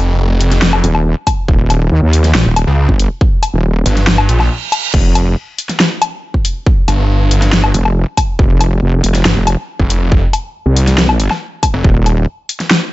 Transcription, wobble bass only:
0.84 1.14 D#1 medium
1.48 1.90 D#1 loud
1.92 2.01 D#2 loud
2.02 2.33 D#2 loud
2.46 2.66 D#1 loud
2.89 3.09 G1 loud
3.54 3.84 D#1 loud
4.94 5.35 F1 loud
7.74 8.05 F1 medium
8.39 8.81 F1 loud
8.82 9.02 F1 loud
9.04 9.24 F1 loud
9.36 9.56 F1 loud
10.66 11.29 C2 loud
11.84 12.26 D#1 loud

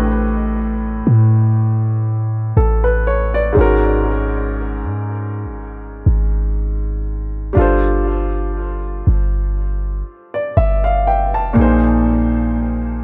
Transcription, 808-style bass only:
0.00 1.03 A1 loud
1.07 2.53 A2 loud
2.57 3.53 A1 loud
3.57 4.86 G#1 loud
4.84 5.47 G#2 loud
5.45 6.04 G#1 loud
6.06 7.52 G#1 loud
7.57 9.03 G1 loud
9.07 10.03 G1 loud
10.57 11.35 G1 loud
11.34 11.56 F1 loud
11.57 13.03 A#1 loud

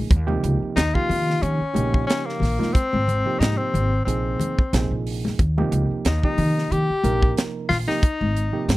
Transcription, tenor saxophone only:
0.76 0.96 D#4 medium
0.95 1.44 F4 loud
1.42 2.06 C#4 medium
2.07 2.27 C#4 medium
2.26 2.75 A#3 medium
2.73 3.40 C4 medium
3.39 3.59 D#4 medium
3.57 4.05 C4 medium
4.05 5.01 C4 medium
6.06 6.22 D#4 medium
6.24 6.73 D#4 medium
6.72 7.37 G4 medium
7.69 7.77 F4 medium
7.88 8.76 D#4 loud

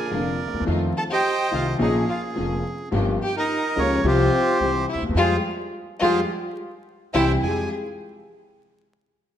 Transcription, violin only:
0.97 1.03 A4 medium
1.10 1.49 G4 medium
1.52 1.65 F4 medium
1.81 1.93 D#4 medium
2.09 2.21 F4 medium
3.23 3.34 G4 medium
3.37 3.75 D#4 medium
3.79 4.04 C#4 medium
4.06 4.85 C4 medium
4.89 5.02 E4 medium
5.17 5.35 F4 loud
6.00 6.18 F4 loud
7.14 7.32 E4 medium
7.43 7.69 G#4 medium

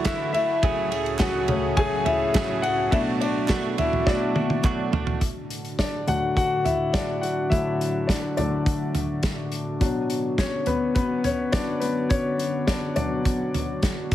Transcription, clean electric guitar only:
0.05 0.34 D3 medium
0.05 0.34 E3 medium
0.05 0.34 A3 medium
0.05 0.34 E4 loud
0.05 0.33 F#4 loud
0.34 0.62 A3 medium
0.34 0.63 E4 medium
0.34 0.63 F#4 medium
0.62 0.91 C#3 medium
0.62 0.92 F#3 medium
0.62 0.92 A3 medium
0.62 0.91 C#4 medium
0.62 0.90 G#4 loud
0.91 1.20 A3 medium
0.91 1.21 C#4 medium
0.91 1.20 G#4 medium
1.20 1.49 C#3 medium
1.20 1.49 F#3 medium
1.20 1.49 A3 medium
1.20 1.49 C#4 medium
1.20 1.48 G#4 medium
1.49 1.77 A3 medium
1.49 1.78 C#4 medium
1.49 1.78 G#4 medium
1.77 2.06 F#3 medium
1.77 2.06 A3 medium
1.77 2.06 C#4 medium
1.77 2.04 G#4 medium
2.05 2.35 A3 medium
2.05 2.35 C#4 medium
2.05 2.34 G#4 medium
2.35 2.63 C#3 medium
2.35 2.64 F#3 loud
2.35 2.64 A3 medium
2.35 2.63 C#4 loud
2.35 2.61 G#4 loud
2.62 2.92 A3 soft
2.62 2.92 C#4 medium
2.62 2.91 G#4 medium
2.92 3.20 B2 medium
2.92 3.21 F#3 medium
2.92 3.21 A3 medium
2.92 3.21 D4 loud
2.92 3.19 F#4 medium
3.20 3.49 A3 medium
3.20 3.49 D4 medium
3.20 3.49 F#4 medium
3.49 3.78 B2 medium
3.49 3.78 F#3 medium
3.49 3.78 A3 loud
3.49 3.78 D4 medium
3.49 3.77 F#4 medium
3.78 4.06 A3 soft
3.78 4.07 D4 medium
3.78 4.06 F#4 medium
4.06 4.35 F#3 medium
4.06 4.36 A3 medium
4.06 4.35 D4 medium
4.06 4.34 F#4 medium
4.35 4.63 A3 medium
4.35 4.64 D4 medium
4.35 4.64 F#4 medium
4.63 4.92 B2 medium
4.63 4.93 F#3 medium
4.63 4.93 A3 medium
4.63 4.92 D4 loud
4.63 4.91 F#4 loud
4.92 5.22 A3 medium
4.92 5.22 D4 medium
4.92 5.21 F#4 medium

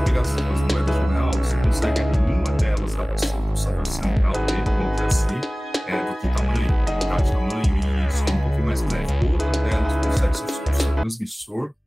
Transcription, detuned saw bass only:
0.06 0.21 C#2 loud
0.24 0.67 C#2 loud
0.69 1.30 C#2 loud
1.32 1.79 B1 loud
1.82 2.57 C#2 loud
2.59 2.74 G#1 medium
2.77 3.05 G#1 loud
3.08 4.00 G#1 loud
4.03 4.63 G#1 loud
4.66 5.09 G#1 loud
5.11 5.26 G#1 medium
6.24 6.67 B1 medium
6.69 6.84 G#1 loud
6.87 7.30 F#1 loud
7.64 7.79 C#2 medium
7.82 8.10 C#2 medium
8.13 9.05 C#2 loud
9.08 9.68 C#2 loud
9.71 10.14 C#2 loud
10.17 10.32 C#2 medium
10.66 11.03 C#2 loud

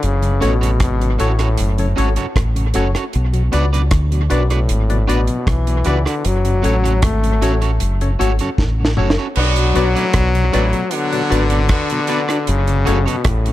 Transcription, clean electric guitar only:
0.41 0.53 C#4 medium
0.41 0.53 F#4 medium
0.41 0.53 A4 medium
0.41 0.53 C#5 medium
0.61 0.70 C#4 soft
0.61 0.70 F#4 medium
0.61 0.70 A4 medium
0.61 0.70 C#5 medium
1.19 1.31 C#4 medium
1.19 1.31 F#4 medium
1.19 1.31 A4 medium
1.19 1.31 C#5 medium
1.39 1.48 C#4 soft
1.39 1.48 F#4 medium
1.39 1.48 A4 medium
1.39 1.47 C#5 medium
1.96 2.08 C#4 medium
1.96 2.08 F#4 medium
1.96 2.09 A4 medium
1.96 2.09 C#5 medium
2.17 2.26 C#4 soft
2.17 2.26 F#4 medium
2.17 2.25 A4 medium
2.17 2.25 C#5 medium
2.75 2.86 C#4 medium
2.75 2.87 F#4 medium
2.75 2.87 A4 medium
2.75 2.87 C#5 medium
2.95 3.04 C#4 soft
2.95 3.04 F#4 soft
2.95 3.04 A4 soft
2.95 3.03 C#5 medium
3.52 3.64 D4 medium
3.52 3.64 F#4 medium
3.52 3.64 B4 medium
3.52 3.65 D5 loud
3.73 3.82 D4 medium
3.73 3.82 F#4 soft
3.73 3.81 B4 medium
3.73 3.81 D5 medium
4.30 4.42 D4 medium
4.30 4.42 F#4 medium
4.30 4.42 B4 medium
4.30 4.42 D5 medium
4.50 4.59 D4 soft
4.50 4.59 F#4 medium
4.50 4.59 B4 medium
4.50 4.59 D5 medium
5.08 5.20 D4 medium
5.08 5.20 F#4 medium
5.08 5.20 B4 medium
5.08 5.20 D5 medium
5.85 5.97 D4 medium
5.85 5.98 F#4 medium
5.85 5.98 B4 medium
5.85 5.98 D5 medium
6.05 6.15 D4 medium
6.05 6.14 F#4 medium
6.05 6.14 B4 medium
6.05 6.14 D5 medium
6.62 6.75 C#4 medium
6.62 6.75 F#4 medium
6.62 6.75 A4 medium
6.62 6.76 C#5 medium
6.84 6.93 C#4 soft
6.84 6.93 F#4 medium
6.84 6.92 A4 medium
6.84 6.92 C#5 medium
7.42 7.53 C#4 medium
7.42 7.53 F#4 medium
7.42 7.54 A4 medium
7.42 7.54 C#5 medium
7.62 7.71 C#4 soft
7.62 7.70 F#4 medium
7.62 7.70 A4 medium
7.62 7.70 C#5 medium
8.19 8.31 C#4 medium
8.19 8.31 F#4 medium
8.19 8.31 A4 medium
8.19 8.32 C#5 medium
8.41 8.49 C#4 soft
8.41 8.49 F#4 medium
8.41 8.49 A4 medium
8.41 8.49 C#5 medium
8.97 9.09 C#4 medium
8.97 9.09 F#4 medium
8.97 9.10 A4 medium
8.97 9.10 C#5 loud
9.18 9.27 C#4 medium
9.18 9.27 F#4 medium
9.18 9.27 A4 medium
9.18 9.26 C#5 medium
9.75 9.87 D4 medium
9.75 9.87 F#4 medium
9.75 9.87 B4 medium
9.75 9.87 D5 loud
9.95 10.04 D4 medium
9.95 10.04 F#4 medium
9.95 10.04 B4 medium
9.95 10.04 D5 medium
10.53 10.65 D4 medium
10.53 10.65 F#4 medium
10.53 10.65 B4 medium
10.53 10.65 D5 medium
11.30 11.42 D4 medium
11.30 11.42 F#4 loud
11.30 11.43 B4 medium
11.30 11.43 D5 loud
11.50 11.59 D4 soft
11.50 11.59 F#4 medium
11.50 11.59 B4 medium
11.50 11.59 D5 medium
12.08 12.20 D4 medium
12.08 12.21 F#4 medium
12.08 12.21 B4 medium
12.08 12.21 D5 loud
12.28 12.37 D4 medium
12.28 12.37 F#4 medium
12.28 12.37 B4 medium
12.28 12.37 D5 medium
12.85 12.98 C#4 loud
12.85 12.98 F#4 medium
12.85 12.98 A4 loud
12.85 12.98 C#5 loud
13.06 13.15 C#4 medium
13.06 13.15 F#4 medium
13.06 13.15 A4 medium
13.06 13.15 C#5 medium

